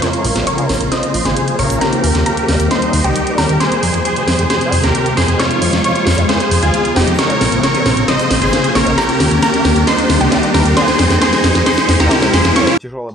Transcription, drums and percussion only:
0.02 snare soft
0.02 closed hi-hat medium
0.13 closed hi-hat soft
0.25 open hi-hat loud
0.36 snare soft
0.36 closed hi-hat medium
0.47 closed hi-hat medium
0.58 closed hi-hat soft
0.69 snare soft
0.69 open hi-hat medium
0.81 closed hi-hat medium
0.92 snare soft
0.92 closed hi-hat medium
1.03 closed hi-hat medium
1.14 open hi-hat medium
1.25 snare soft
1.25 closed hi-hat medium
1.37 closed hi-hat medium
1.48 closed hi-hat soft
1.59 open hi-hat medium
1.70 closed hi-hat medium
1.81 snare soft
1.81 closed hi-hat medium
1.93 closed hi-hat soft
2.04 open hi-hat loud
2.15 snare soft
2.15 closed hi-hat medium
2.26 closed hi-hat medium
2.37 closed hi-hat soft
2.48 snare medium
2.48 open hi-hat medium
2.60 closed hi-hat medium
2.71 snare medium
2.71 closed hi-hat medium
2.82 closed hi-hat soft
2.93 open hi-hat loud
3.04 closed hi-hat medium
3.16 closed hi-hat medium
3.27 closed hi-hat soft
3.38 snare medium
3.38 open hi-hat medium
3.49 closed hi-hat medium
3.61 snare medium
3.61 closed hi-hat medium
3.72 closed hi-hat soft
3.83 open hi-hat loud
3.94 closed hi-hat soft
4.05 closed hi-hat medium
4.16 closed hi-hat soft
4.28 snare medium
4.28 open hi-hat medium
4.39 closed hi-hat soft
4.50 snare medium
4.50 closed hi-hat medium
4.61 closed hi-hat soft
4.72 open hi-hat loud
4.84 snare medium
4.84 closed hi-hat medium
4.95 closed hi-hat medium
5.06 closed hi-hat soft
5.17 snare medium
5.17 open hi-hat medium
5.28 closed hi-hat soft
5.40 snare medium
5.40 closed hi-hat medium
5.51 closed hi-hat soft
5.62 open hi-hat loud
5.73 snare medium
5.73 closed hi-hat soft
5.84 closed hi-hat medium
5.96 closed hi-hat soft
6.07 snare medium
6.07 open hi-hat medium
6.18 closed hi-hat soft
6.29 snare medium
6.29 closed hi-hat medium
6.40 closed hi-hat soft
6.51 open hi-hat loud
6.63 closed hi-hat soft
6.74 closed hi-hat medium
6.85 closed hi-hat soft
6.96 snare medium
6.96 open hi-hat medium
7.08 closed hi-hat soft
7.19 snare medium
7.19 closed hi-hat medium
7.30 closed hi-hat soft
7.41 snare medium
7.41 open hi-hat loud
7.52 closed hi-hat medium
7.63 snare medium
7.63 closed hi-hat medium
7.75 closed hi-hat soft
7.86 snare medium
7.86 open hi-hat medium
7.97 closed hi-hat medium
8.08 snare medium
8.08 closed hi-hat medium
8.19 closed hi-hat soft
8.31 snare medium
8.31 open hi-hat loud
8.42 closed hi-hat soft
8.53 snare medium
8.53 closed hi-hat medium
8.64 closed hi-hat soft
8.75 snare medium
8.75 open hi-hat loud
8.87 closed hi-hat medium
8.98 snare medium
8.98 closed hi-hat medium
9.09 closed hi-hat medium
9.20 snare medium
9.20 open hi-hat loud
9.31 closed hi-hat medium
9.43 snare medium
9.43 closed hi-hat medium
9.54 closed hi-hat medium
9.65 snare medium
9.65 open hi-hat medium
9.76 closed hi-hat medium
9.87 snare medium
9.87 closed hi-hat medium
9.98 closed hi-hat soft
10.10 snare medium
10.10 open hi-hat loud
10.21 closed hi-hat medium
10.32 snare medium
10.32 closed hi-hat medium
10.43 closed hi-hat soft
10.54 snare medium
10.54 open hi-hat medium
10.66 closed hi-hat medium
10.77 snare medium
10.77 closed hi-hat medium
10.88 snare medium
10.88 closed hi-hat soft
10.99 snare loud
10.99 open hi-hat loud
11.10 snare medium
11.10 closed hi-hat medium
11.22 snare loud
11.22 closed hi-hat medium
11.33 snare medium
11.33 closed hi-hat medium
11.44 snare medium
11.44 open hi-hat medium
11.55 snare medium
11.55 closed hi-hat medium
11.66 snare loud
11.66 closed hi-hat medium
11.78 snare medium
11.78 closed hi-hat medium
11.89 snare loud
11.89 open hi-hat loud
12.00 snare medium
12.00 closed hi-hat medium
12.11 snare loud
12.11 closed hi-hat medium
12.22 snare medium
12.22 closed hi-hat medium
12.34 snare loud
12.34 open hi-hat medium
12.45 snare medium
12.45 closed hi-hat medium
12.56 snare loud
12.56 closed hi-hat medium
12.67 snare medium
12.67 closed hi-hat medium

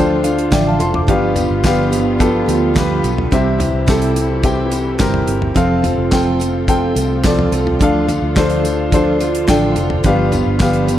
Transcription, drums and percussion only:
0.24 closed hi-hat medium
0.24 tambourine medium
0.39 closed hi-hat soft
0.52 kick loud
0.52 snare loud
0.52 clap medium
0.52 closed hi-hat loud
0.52 tambourine medium
0.80 closed hi-hat medium
0.80 tambourine soft
0.94 floor tom medium
1.08 kick loud
1.08 closed hi-hat medium
1.36 closed hi-hat medium
1.36 floor tom medium
1.36 tambourine medium
1.64 kick loud
1.64 snare medium
1.64 clap medium
1.64 closed hi-hat medium
1.64 tambourine medium
1.92 closed hi-hat medium
1.92 tambourine medium
2.20 kick loud
2.20 closed hi-hat medium
2.20 tambourine soft
2.49 closed hi-hat medium
2.49 tambourine medium
2.76 kick loud
2.76 snare loud
2.76 clap medium
2.76 closed hi-hat medium
2.76 tambourine medium
3.04 closed hi-hat medium
3.04 tambourine soft
3.18 floor tom medium
3.32 kick medium
3.32 closed hi-hat medium
3.32 tambourine soft
3.60 closed hi-hat medium
3.60 floor tom medium
3.60 tambourine soft
3.87 kick loud
3.87 snare medium
3.87 clap medium
3.87 closed hi-hat medium
3.87 tambourine medium
4.02 closed hi-hat medium
4.16 closed hi-hat medium
4.16 tambourine soft
4.43 kick loud
4.43 closed hi-hat medium
4.43 tambourine soft
4.72 closed hi-hat medium
4.72 tambourine medium
4.99 kick loud
4.99 snare loud
4.99 clap medium
4.99 closed hi-hat loud
4.99 tambourine medium
5.14 floor tom medium
5.27 closed hi-hat medium
5.42 floor tom medium
5.55 kick loud
5.55 closed hi-hat medium
5.55 tambourine soft
5.84 closed hi-hat medium
5.84 floor tom medium
5.84 tambourine soft
6.11 kick loud
6.11 snare medium
6.11 clap medium
6.11 closed hi-hat medium
6.11 tambourine medium
6.40 closed hi-hat medium
6.40 tambourine soft
6.68 kick loud
6.68 closed hi-hat medium
6.68 tambourine soft
6.96 closed hi-hat medium
6.96 tambourine medium
7.23 kick loud
7.23 snare loud
7.23 clap medium
7.23 closed hi-hat loud
7.23 tambourine medium
7.39 floor tom medium
7.52 closed hi-hat medium
7.52 tambourine soft
7.67 floor tom medium
7.81 kick loud
7.81 closed hi-hat medium
8.08 closed hi-hat medium
8.08 floor tom medium
8.08 tambourine soft
8.36 kick loud
8.36 snare loud
8.36 clap medium
8.36 closed hi-hat medium
8.36 tambourine medium
8.50 closed hi-hat medium
8.65 closed hi-hat medium
8.65 tambourine medium
8.92 kick loud
8.92 closed hi-hat medium
8.92 tambourine soft
9.20 closed hi-hat medium
9.20 tambourine medium
9.35 closed hi-hat medium
9.48 kick loud
9.48 snare loud
9.48 clap medium
9.48 closed hi-hat loud
9.48 tambourine medium
9.76 closed hi-hat medium
9.76 tambourine soft
9.90 floor tom medium
10.04 kick loud
10.04 closed hi-hat medium
10.04 tambourine soft
10.32 closed hi-hat medium
10.32 floor tom medium
10.32 tambourine soft
10.60 kick loud
10.60 snare loud
10.60 clap medium
10.60 closed hi-hat medium
10.60 tambourine medium
10.73 closed hi-hat medium
10.88 closed hi-hat medium
10.88 tambourine soft

